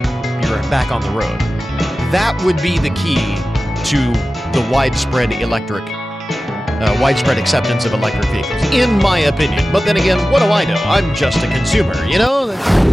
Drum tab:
CC |-------|-------|-------|-------|
HH |xxxxxxx|xxxxxxx|xxxxxxx|xxxxxxx|
SD |--o----|--o----|--o--o-|-oo-oo-|
T2 |-------|-------|-------|-------|
FT |-------|-------|-------|-------|
BD |o---o--|o------|o---o--|o------|

CC |-------|x------|-------|-------|
HH |-------|-xxxxxx|xxxxxxx|xxxxxxx|
SD |----o--|--o---o|--oo--o|--o-o--|
T2 |-----o-|-------|-------|-------|
FT |------o|-------|-------|-------|
BD |-------|o------|o---o--|o------|

CC |-------|
HH |xxxxxxx|
SD |--o-oo-|
T2 |-------|
FT |-------|
BD |o---o--|